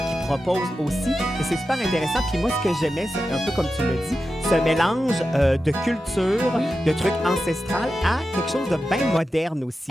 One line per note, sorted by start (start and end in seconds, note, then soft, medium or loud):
0.00 0.17 A1 medium
0.00 0.19 B2 medium
0.00 0.20 E3 medium
0.00 0.21 G#3 loud
0.00 0.21 B3 loud
0.00 0.21 E4 loud
0.00 0.50 G#5 loud
0.22 0.74 B1 medium
0.22 0.84 B2 medium
0.54 0.70 F#3 medium
0.54 0.64 B3 medium
0.54 0.70 B3 medium
0.54 0.70 D#4 medium
0.54 0.64 F#4 medium
0.54 0.69 F#4 medium
0.54 0.64 D#5 medium
0.54 0.64 B5 medium
0.70 0.87 D#4 soft
0.70 0.86 F#4 medium
0.87 1.39 F#1 medium
0.87 1.49 F#2 medium
0.87 1.02 B4 medium
0.87 1.02 D#5 medium
1.04 1.20 C#5 medium
1.04 1.21 E5 loud
1.19 1.50 F#3 medium
1.19 1.28 B3 medium
1.19 1.50 B3 medium
1.19 1.51 D#4 loud
1.19 1.28 F#4 medium
1.19 1.51 F#4 loud
1.19 1.35 D#5 medium
1.19 1.29 D#5 loud
1.19 1.37 F#5 medium
1.19 1.29 B5 medium
1.35 1.51 D#5 medium
1.35 1.53 G5 loud
1.52 1.78 B1 medium
1.52 2.14 B2 medium
1.52 1.67 D#5 medium
1.52 1.67 F#5 medium
1.68 1.83 D#5 medium
1.68 1.86 G5 loud
1.83 2.12 B1 medium
1.83 2.00 F#3 medium
1.83 1.93 B3 medium
1.83 2.00 B3 medium
1.83 2.01 D#4 medium
1.83 1.93 F#4 medium
1.83 1.99 F#4 medium
1.83 1.94 D#5 medium
1.83 2.01 D#5 medium
1.83 2.00 G#5 medium
1.83 1.94 B5 medium
2.00 2.17 D#4 soft
2.00 2.16 F#4 medium
2.00 2.16 F#5 medium
2.00 2.17 A5 loud
2.16 2.44 A1 medium
2.16 2.48 A2 medium
2.16 2.33 F#5 medium
2.16 2.32 B5 loud
2.32 2.50 B4 medium
2.32 2.51 D#5 medium
2.49 2.77 G#1 medium
2.49 2.80 G#2 loud
2.49 2.58 B3 medium
2.49 2.58 F#4 loud
2.49 2.58 D#5 loud
2.49 2.66 D#5 medium
2.49 2.65 F#5 medium
2.49 2.59 B5 medium
2.65 2.82 G#5 medium
2.65 2.83 B5 loud
2.81 3.33 F#1 loud
2.81 3.44 F#2 medium
2.81 3.30 F#5 medium
2.81 3.30 A#5 medium
3.14 3.30 F#3 medium
3.14 3.23 A#3 medium
3.14 3.30 A#3 medium
3.14 3.30 C#4 medium
3.14 3.23 F#4 medium
3.14 3.29 F#4 medium
3.14 3.24 C#5 medium
3.14 3.24 F#5 medium
3.30 3.47 C#4 soft
3.30 3.46 F#4 medium
3.30 3.46 E5 medium
3.30 3.48 G#5 loud
3.46 3.98 C#2 medium
3.46 3.78 G#2 medium
3.46 3.63 C#5 medium
3.46 3.65 F#5 medium
3.63 3.79 A#4 loud
3.63 3.81 C#5 loud
3.78 4.10 F#2 loud
3.78 3.88 A#3 medium
3.78 3.95 F#4 medium
3.78 3.88 F#4 medium
3.78 3.98 A#4 medium
3.78 3.88 C#5 medium
3.78 3.89 F#5 loud
3.95 4.11 D#4 medium
3.95 4.14 F#4 medium
4.11 4.63 E1 medium
4.11 4.74 E2 medium
4.11 4.28 E4 medium
4.11 4.28 G#4 medium
4.28 4.44 F#4 medium
4.28 4.46 A4 medium
4.43 4.75 E3 medium
4.43 4.75 G#3 medium
4.43 4.53 B3 medium
4.43 4.75 B3 medium
4.43 4.53 E4 medium
4.43 4.76 E4 medium
4.43 4.59 G#4 medium
4.43 4.53 B4 medium
4.43 4.62 B4 medium
4.43 4.53 G#5 medium
4.60 4.76 G#4 medium
4.60 4.76 C5 loud
4.76 5.28 B1 medium
4.76 5.38 B2 medium
4.76 4.92 G#4 medium
4.76 4.86 B4 medium
5.08 5.40 E3 medium
5.08 5.40 G#3 loud
5.08 5.18 B3 medium
5.08 5.40 B3 loud
5.08 5.18 E4 medium
5.08 5.40 E4 loud
5.08 5.18 B4 medium
5.08 5.18 G#5 medium
5.41 5.93 E2 medium
5.73 6.04 E3 medium
5.73 6.05 G#3 medium
5.73 5.83 B3 medium
5.73 6.05 B3 medium
5.73 5.83 E4 medium
5.73 6.05 E4 medium
5.73 5.83 B4 medium
5.73 5.83 G#5 medium
6.06 6.58 B1 medium
6.06 6.68 B2 medium
6.06 6.23 E4 medium
6.06 6.25 G#4 medium
6.23 6.39 D#4 medium
6.23 6.41 F#4 medium
6.38 6.70 E3 medium
6.38 6.70 G#3 loud
6.38 6.48 B3 medium
6.38 6.55 B3 soft
6.38 6.70 B3 loud
6.38 6.55 D#4 medium
6.38 6.48 E4 medium
6.38 6.70 E4 loud
6.38 6.48 B4 medium
6.38 6.48 G#5 medium
6.56 6.72 D#4 medium
6.56 6.72 F#4 medium
6.71 7.33 E2 medium
6.71 7.23 E2 medium
6.71 6.88 E4 medium
6.71 6.89 G#4 medium
6.88 7.04 F#4 medium
6.88 7.06 A4 medium
7.03 7.19 E3 medium
7.03 7.20 G#3 medium
7.03 7.13 B3 medium
7.03 7.20 B3 medium
7.03 7.13 E4 medium
7.03 7.18 E4 medium
7.03 7.20 G#4 medium
7.03 7.20 B4 medium
7.03 7.13 B4 medium
7.03 7.13 G#5 medium
7.20 7.36 B3 soft
7.20 7.35 E4 medium
7.20 7.36 G#4 medium
7.20 7.38 C5 loud
7.36 7.88 B1 medium
7.36 7.98 B2 medium
7.36 7.85 G#4 medium
7.36 7.84 B4 medium
7.68 8.00 E3 medium
7.68 8.00 G#3 loud
7.68 7.78 B3 medium
7.68 8.00 B3 loud
7.68 7.78 E4 medium
7.68 8.00 E4 loud
7.68 7.78 B4 medium
7.68 7.78 G#5 loud
7.85 8.01 F#4 medium
7.85 8.03 A4 medium
8.01 8.63 E2 medium
8.01 8.53 E2 medium
8.01 8.17 E4 medium
8.01 8.17 G#4 medium
8.18 8.34 F#4 medium
8.18 8.35 A4 medium
8.33 8.49 E3 medium
8.33 8.49 G#3 medium
8.33 8.43 B3 medium
8.33 8.50 B3 medium
8.33 8.43 E4 medium
8.33 8.48 E4 medium
8.33 8.49 G#4 medium
8.33 8.52 B4 medium
8.33 8.43 B4 medium
8.33 8.43 G#5 medium
8.49 8.66 B3 soft
8.49 8.65 E4 medium
8.49 8.65 G#4 medium
8.49 8.68 C5 loud
8.65 9.18 B1 medium
8.65 9.18 B2 medium
8.65 8.81 G#4 medium
8.65 8.82 B4 medium
8.82 8.97 G#4 medium
8.82 9.01 C5 loud
8.98 9.18 E3 loud
8.98 9.18 G#3 medium
8.98 9.07 B3 medium
8.98 9.18 B3 loud
8.98 9.08 E4 medium
8.98 9.18 E4 loud
8.98 9.15 G#4 medium
8.98 9.08 B4 medium
8.98 9.18 C#5 medium
8.98 9.08 G#5 medium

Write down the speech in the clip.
qu'ils proposent aussi. Et c'est super intéressant. Puis moi, ce que j'aimais, c'est un peu comme tu l'as dit, ce mélange euh, de culture, Oui. de trucs ancestrales à quelque chose de bien moderne aussi.